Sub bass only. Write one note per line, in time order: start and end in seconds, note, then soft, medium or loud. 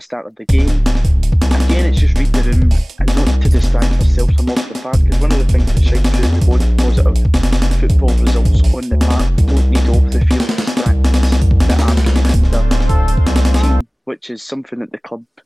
0.49 1.31 D1 medium
1.42 1.96 C2 medium
1.97 2.79 D1 loud
2.99 3.25 F1 medium
3.27 3.43 C2 medium
3.45 4.27 F1 medium
4.93 5.66 F1 medium
5.68 5.76 D1 medium
5.77 6.15 G1 loud
6.14 6.24 F1 medium
6.23 6.40 F2 medium
6.42 7.23 A#1 loud
7.34 7.88 F1 medium
7.90 8.72 A#1 medium
8.92 9.18 D2 medium
9.19 9.36 F1 medium
9.38 10.20 C2 medium
10.86 11.59 C2 medium
11.60 11.69 A#1 medium
11.69 11.99 D2 medium
11.97 12.33 C2 loud
12.34 13.16 D1 loud
13.26 13.81 C2 medium